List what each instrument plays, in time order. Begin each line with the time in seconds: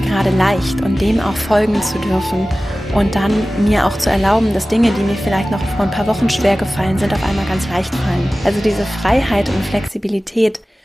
Already playing: overdriven electric guitar C3 G3 C4, electric slide guitar E4
0.20 fingered electric bass C2, snare, open hi-hat
0.58 fingered electric bass E1, kick
0.94 fingered electric bass D1, overdriven electric guitar D2 A2, kick, open hi-hat
0.99 overdriven electric guitar D3
1.35 fingered electric bass D1
1.73 fingered electric bass D1, electric slide guitar C6, snare, open hi-hat
2.12 fingered electric bass D1, electric slide guitar A5
2.32 electric slide guitar F5
2.50 fingered electric bass D1, overdriven electric guitar D2 A2, electric slide guitar D5, kick, open hi-hat
2.54 overdriven electric guitar D3
2.71 electric slide guitar C5
2.90 fingered electric bass D1, electric slide guitar A4, kick
3.28 fingered electric bass A1, electric slide guitar D5, snare, open hi-hat
3.67 fingered electric bass D1, kick
3.89 snare
4.06 fingered electric bass D1, overdriven electric guitar D2 A2 D3, kick, open hi-hat
4.82 fingered electric bass D1, snare, open hi-hat
4.87 electric slide guitar C5
5.07 electric slide guitar D5
5.22 fingered electric bass D1, electric slide guitar F5
5.45 electric slide guitar A5
5.59 fingered electric bass D1, overdriven electric guitar D2 A2 D3, electric slide guitar F#5, kick, snare
5.81 high tom
5.99 fingered electric bass D1
6.18 mid tom
6.38 fingered electric bass D1, snare
6.76 fingered electric bass D1, floor tom
6.97 snare
7.15 fingered electric bass D1, overdriven electric guitar D2 A2 D3, kick, crash
7.53 fingered electric bass D1, overdriven electric guitar D2 A2, crash
7.92 fingered electric bass C2, overdriven electric guitar C3 G3 C4, snare, crash
8.31 fingered electric bass A1, overdriven electric guitar A2 E3 A3, kick, crash
8.70 crash
9.08 fingered electric bass D1, overdriven electric guitar D2 A2 D3, kick, crash
9.47 fingered electric bass G1, overdriven electric guitar G2 D3 G3, snare, crash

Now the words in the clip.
gerade leicht und dem auch folgen zu dürfen und dann mir auch zu erlauben, dass Dinge, die mir vielleicht noch vor ein paar Wochen schwer gefallen sind, auf einmal ganz leicht fallen. Also diese Freiheit und Flexibilität,